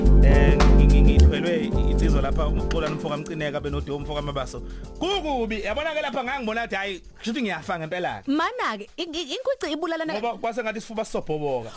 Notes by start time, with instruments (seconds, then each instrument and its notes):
Already playing: analog synth pad F3 A3 A#3 G4, tine electric piano G3 C4 F4 A4
0.04 analog synth bass G1, shaker
0.22 shaker
0.30 tine electric piano G3 C4 F4 A4, kick, muted conga, high conga, low conga, shaker
0.48 muted conga, low conga, shaker
0.59 analog synth bass G1, clap, high conga, shaker
0.78 shaker
0.89 shaker
1.06 high conga, shaker
1.17 analog synth bass D2, shaker
1.35 shaker
1.46 shaker
1.62 high conga, shaker
1.72 analog synth bass G1, tine electric piano G3 C4 F4 A4, kick, shaker
1.91 shaker
2.01 muted conga, high conga, shaker
2.18 kick, shaker
2.29 analog synth bass G1, shaker
2.48 shaker
2.56 tine electric piano G3 C4 F4 A4, kick, muted conga, high conga, low conga, shaker
2.73 muted conga, low conga, shaker
2.87 clap, shaker
3.02 high conga, shaker
3.16 shaker
3.33 shaker
3.44 shaker
3.60 kick, shaker
3.70 analog synth bass D2, high conga, shaker
3.88 muted conga, shaker
3.98 analog synth bass F1, analog synth pad D#3 A3 C4 F4, tine electric piano G3 C4 F4, kick, shaker
4.02 tine electric piano A4
4.18 shaker
4.27 kick, high conga, shaker
4.46 shaker
4.56 analog synth bass F1, shaker
4.74 shaker
4.82 tine electric piano G3 C4 F4, kick, muted conga, high conga, low conga, shaker
4.86 tine electric piano A4
5.00 muted conga, low conga, shaker
5.11 analog synth bass F1, clap, high conga, shaker
5.30 shaker
5.42 shaker
5.58 high conga, shaker
5.69 analog synth bass C2, shaker
5.88 shaker
5.99 shaker
6.14 high conga, shaker
6.24 analog synth bass F1, tine electric piano G3 C4 F4 A4, kick, shaker
6.44 shaker
6.54 muted conga, high conga, shaker
6.71 kick, shaker
6.83 analog synth bass F1, shaker
7.01 shaker
7.10 tine electric piano G3 C4 F4 A4, kick, muted conga, high conga, low conga, shaker
7.26 muted conga, low conga, shaker
7.40 clap, shaker
7.55 high conga, shaker
7.67 analog synth bass A1, shaker
7.86 shaker
7.97 shaker
8.13 analog synth bass C2, kick, shaker
8.24 analog synth bass D#1, high conga, shaker
8.41 analog synth bass C2, muted conga, shaker